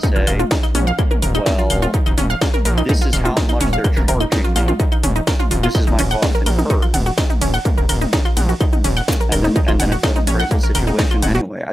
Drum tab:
RD |----------------|----------------|----------------|x-x-x-x-x-x-x-x-|
HH |--o---o---o---o-|--o---o---o---o-|--o---o---o---o-|--o---o---o---o-|
SH |xxxxxxxxxxxxxxxx|xxxxxxxxxxxxxxxx|xxxxxxxxxxxxxxxx|xxxxxxxxxxxxxxxx|
CL |--x--x--x--x--x-|-x--x--x--x--x--|x--x--x--x--x--x|x--x--x--x--x--x|
SD |----o-------o---|----o-------o---|----o-------o---|----o-------o---|
T2 |o--o--o--o--o--o|--o--o--o--o--o-|-o--o--o--o--o--|-o--o--o--o--o--|
BD |o---o---o---o---|o---o---o---o---|o---o---o---o---|o---o---o---o---|

RD |x-x-x-x-x-x-x-x-|x-x-x-x-x-x-x-x-|
HH |--o---o---o---o-|--o---o---o---o-|
SH |xxxxxxxxxxxxxxxx|xxxxxxxxxxxxxxxx|
CL |--x--x--x--x--x-|-x--x--x--x--x--|
SD |----o-------o---|----o-------o---|
T2 |o--o--o--o--o--o|--o--o--o--o--o-|
BD |o---o---o---o---|o---o---o---o---|